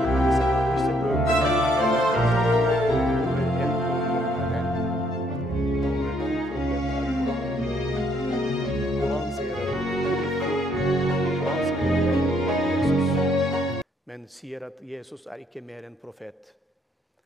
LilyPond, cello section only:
\new Staff \with { instrumentName = "Cello section" } { \time 3/4 \key f \major \tempo 4 = 169 c4 r2 | d4 r2 | bes,4 r4 c4 | f,4 d8 c4 bes,8~ |
bes,8 a,4 g,4 <f, d'>8 | \key des \major des'4. f'8 ees'4 | des'4. c'8 bes4 | bes4 aes8 c'8 bes4 |
aes2 r8 aes'8 | ges'4. bes'8 aes'4 | ges'4. f'8 ees'4 | ees'4 des'8 f'8 ees'4 |
des'2 r4 | }